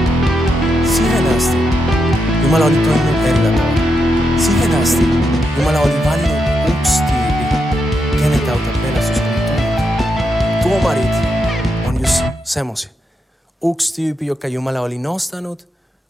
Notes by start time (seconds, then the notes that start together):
Already playing: E2 B2 E3
0.05 E1 E2 B2 E3, kick, crash
0.23 E1 E2 B2 E3 G4, kick, crash
0.27 B2 E3
0.46 E1 E2 B2 E3, kick, crash
0.62 E4
0.66 E1, crash
0.88 E1 E2 B2 E3, crash
0.92 E3
1.05 E1 E2 B2 F#4
1.09 E3, crash
1.29 E1 E2 B2 E3, snare, crash
1.50 E1, crash
1.70 E1 E2 B2 E3, kick, crash
1.89 E1 E2 G4, kick
1.93 B2 E3, crash
2.11 A1 A2 E3 A3, kick, crash
2.29 A1 E4
2.34 crash
2.54 A1 A2 E3 A3, crash
2.74 A1 A2 E3 A3, crash
2.92 A1 A2 F#4, snare, crash
2.96 E3 A3
3.14 A1 E4, crash
3.36 A1 A2 E3 A3, kick, crash
3.53 D2 D4, kick, crash
3.57 A2 E3 A3
3.75 E1 E2 B2 E3 E4, kick, crash
3.80 E3
3.97 E1, crash
4.17 E1 E2 B2 E3, crash
4.38 E1 E2 B2 E3, crash
4.42 E2
4.59 E1 E2 B2 E3, snare
4.70 snare
4.79 E1, snare
4.92 snare
5.01 E1 E2 B2 E3, kick, snare
5.11 snare
5.20 C#2 E2 B2 E3, snare
5.33 snare
5.42 D2 D3 A3, kick, crash
5.46 D4
5.60 D2 D5, kick, open hi-hat
5.84 D3, kick, snare, open hi-hat
6.04 D2, kick, open hi-hat
6.25 D2 E5, kick, open hi-hat
6.46 D2 A3 D4, kick, open hi-hat
6.50 D3
6.67 D2 D3 A3 D4, kick, snare, open hi-hat
6.86 D2 F#5, kick, open hi-hat
7.09 D2 D3 A3 D4, kick, open hi-hat
7.29 D2, kick, open hi-hat
7.51 D3, kick, snare, open hi-hat
7.71 D2 A4, kick, open hi-hat
7.92 D2, kick, open hi-hat
8.12 D2 D3 A3 D4, kick, open hi-hat
8.34 D2 D3 A3 D4, kick, snare, open hi-hat
8.54 A1 A2 E3 A3, kick, open hi-hat
8.74 A1, kick, open hi-hat
8.95 A1 D5, kick, open hi-hat
9.15 A2, kick, snare, open hi-hat
9.37 A1, kick, open hi-hat
9.58 A1 A2 E3 A3 E5, kick, open hi-hat
9.77 A1 A3 G5, kick, open hi-hat
9.82 A2 E3
9.99 A1 A5, kick, snare, open hi-hat
10.17 A1 E5, kick, open hi-hat
10.21 A2 E3 A3
10.40 A1, kick, open hi-hat
10.60 A1, kick, open hi-hat
10.82 A2, kick, snare, open hi-hat
11.03 A1, kick, open hi-hat
11.23 A1 A2 E3, kick, open hi-hat
11.28 A3
11.43 A1 E3 A3, kick, open hi-hat
11.48 A2
11.64 A1, kick, snare
11.85 A1, mid tom
11.96 floor tom
12.05 E1 E2 B2 E5, kick, floor tom
12.09 E3